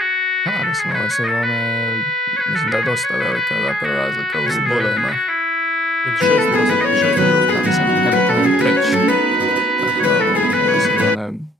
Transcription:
0.00 bagpipes F#4
0.47 bagpipes B4
0.63 bagpipes A4
0.79 bagpipes G#4
0.91 bagpipes B4 C#5
1.11 bagpipes C#5
1.24 bagpipes A4 D#5
1.43 bagpipes B4
2.36 bagpipes B4 C#5
2.55 bagpipes A4
2.68 bagpipes G#4 B4
2.83 bagpipes B4 C#5
3.03 bagpipes C#5
3.20 bagpipes B4
3.31 bagpipes B4 C#5
3.68 bagpipes G#4
3.84 bagpipes F#4
4.33 bagpipes B4
4.46 bagpipes A4 C#5
4.65 bagpipes G#4
4.80 bagpipes B4
4.97 bagpipes G#4
5.08 bagpipes F#4 B4
5.28 bagpipes E4
6.21 steel-string acoustic guitar E3 G#3 B3 E4, fiddle B4, bagpipes B4
6.38 fiddle A4, bagpipes A4
6.45 steel-string acoustic guitar G#3 B3 E4
6.52 steel-string acoustic guitar E3 G#3 B3 E4, fiddle G#4, bagpipes G#4
6.61 steel-string acoustic guitar G#3 B3 E4
6.69 steel-string acoustic guitar E3 G#3 B3 E4, bagpipes B4, fiddle B4
6.81 bagpipes D#5
6.85 fiddle C#5, bagpipes C#5
6.93 steel-string acoustic guitar G#3 B3 E4
7.01 steel-string acoustic guitar E3 G#3 B3 E4, bagpipes B4
7.09 steel-string acoustic guitar G#3 B3 E4
7.13 steel-string acoustic guitar D#3, bagpipes C#5
7.17 steel-string acoustic guitar F#3 B3 D#4 F#4, bagpipes B4, fiddle B4
7.40 steel-string acoustic guitar B3 D#4 F#4
7.48 steel-string acoustic guitar F#3 B3 D#4 F#4, fiddle G#4, bagpipes G#4
7.55 steel-string acoustic guitar B3 D#4 F#4
7.63 steel-string acoustic guitar D#3 F#3 B3 D#4 F#4, fiddle F#4, bagpipes F#4
7.87 steel-string acoustic guitar B3 D#4 F#4
7.95 steel-string acoustic guitar F#3 B3 D#4 F#4
8.03 steel-string acoustic guitar B3 D#4 F#4
8.12 steel-string acoustic guitar F#3 A3 C#4 F#4, fiddle B4, bagpipes B4
8.29 fiddle A4, bagpipes A4
8.35 steel-string acoustic guitar A3 C#4 F#4
8.43 steel-string acoustic guitar F#3 A3 C#4 F#4, bagpipes G#4, fiddle G#4
8.51 steel-string acoustic guitar A3 C#4 F#4
8.59 steel-string acoustic guitar F#3 A3 C#4 F#4, bagpipes B4, fiddle B4
8.76 bagpipes C#5, fiddle C#5
8.83 steel-string acoustic guitar A3 C#4 F#4
8.92 steel-string acoustic guitar F#3 A3 C#4 F#4, fiddle A4, bagpipes A4
9.00 steel-string acoustic guitar A3 C#4 F#4
9.07 steel-string acoustic guitar B3 D#4 F#4 B4, fiddle B4, bagpipes B4
9.31 steel-string acoustic guitar D#4 F#4 B4
9.40 steel-string acoustic guitar B3 D#4 F#4 B4
9.48 steel-string acoustic guitar D#4 F#4 B4
9.56 steel-string acoustic guitar B3 D#4 F#4 B4
9.79 steel-string acoustic guitar D#4 F#4 B4
9.87 steel-string acoustic guitar B3 D#4 F#4 B4
9.95 steel-string acoustic guitar D#4 F#4 B4
9.99 steel-string acoustic guitar E3, fiddle B4, bagpipes C#5
10.04 steel-string acoustic guitar G#3 B3 E4, bagpipes B4
10.19 fiddle A4, bagpipes A4
10.27 steel-string acoustic guitar G#3 B3 E4
10.35 steel-string acoustic guitar E3 G#3 B3 E4, fiddle G#4, bagpipes G#4
10.43 steel-string acoustic guitar G#3 B3 E4
10.50 steel-string acoustic guitar E3 G#3 B3 E4, fiddle B4, bagpipes B4
10.68 bagpipes C#5
10.74 steel-string acoustic guitar G#3 B3 E4
10.82 steel-string acoustic guitar E3 G#3 B3 E4, bagpipes B4
10.90 steel-string acoustic guitar G#3 B3 E4
10.96 steel-string acoustic guitar A2 E3 A3 C#4 E4, fiddle B4, bagpipes C#5
11.00 bagpipes B4

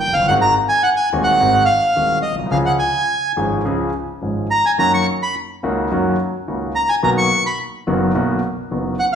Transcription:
0.00 bandoneon G5
0.07 grand piano F1
0.13 grand piano F#1, bandoneon F5
0.22 grand piano G1
0.28 grand piano G#1 G#2 D#3 G#3 C4 F#4, bandoneon F#5
0.41 bandoneon A#5
0.69 bandoneon G#5
0.83 bandoneon F#5
0.96 bandoneon G#5
1.13 grand piano D#1 D#2 D#3 G#3 C4 F#4
1.24 bandoneon F#5
1.40 grand piano G#1 G#2 D#3 G#3 C4 F#4
1.65 bandoneon F5
1.96 grand piano D#1 D#2 D#3 G#3 C4 F#4
2.22 bandoneon D#5
2.32 grand piano A#1
2.39 grand piano B1
2.46 grand piano C2
2.51 grand piano C#2 C#3 F3 G#3 C#4 G#4, bandoneon F5
2.66 bandoneon F#5
2.79 bandoneon G#5
3.37 grand piano G#1 G#2 F3 G#3 C#4 G#4
3.65 grand piano C#2 C#3 F3 G#3 C#4 G#4
4.21 grand piano G#1 G#2 F3 G#3 C#4 G#4
4.51 bandoneon A#5
4.66 bandoneon G#5
4.78 grand piano F#2 D#3 F#3 A#3 C#4 F#4, bandoneon A#5
4.94 bandoneon C#6
5.23 bandoneon B5
5.63 grand piano C#2 C#3 D#3 A#3 C#4 F#4
5.91 grand piano F#2 D#3 F#3 A#3 C#4 F#4
6.48 grand piano C#2 C#3 D#3 A#3 C#4 F#4
6.75 bandoneon A#5
6.89 bandoneon G#5
7.03 grand piano B1 B2 D#3 A#3 B3 F#4, bandoneon A#5
7.18 bandoneon C#6
7.46 bandoneon B5
7.87 grand piano F#1 F#2 D#3 A#3 B3 F#4
8.15 grand piano B1 B2 D#3 A#3 B3 F#4
8.71 grand piano F#1 F#2 D#3 A#3 B3 F#4
8.99 bandoneon F#5

